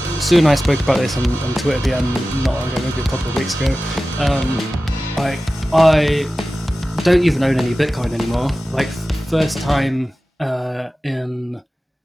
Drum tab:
CC |xxxxxxxx|xxxxxxxx|xxxxxxxx|xxxxxx--|
HH |--------|--------|--------|--------|
SD |--o---o-|--o---o-|--o---o-|--o---o-|
FT |--------|--------|--------|-------o|
BD |----oo--|o---oo--|o---oo--|o---oo--|

CC |x-------|--------|--------|--------|
HH |--o-o-o-|o-o-o-o-|o-o-o-o-|o-o-----|
SD |--o---o-|--o---o-|--o---o-|--o-o-oo|
FT |--------|--------|--------|--------|
BD |o---oo-o|o---oo-o|o---oo-o|o---o---|

CC |--------|
HH |--------|
SD |o-------|
FT |--------|
BD |o-------|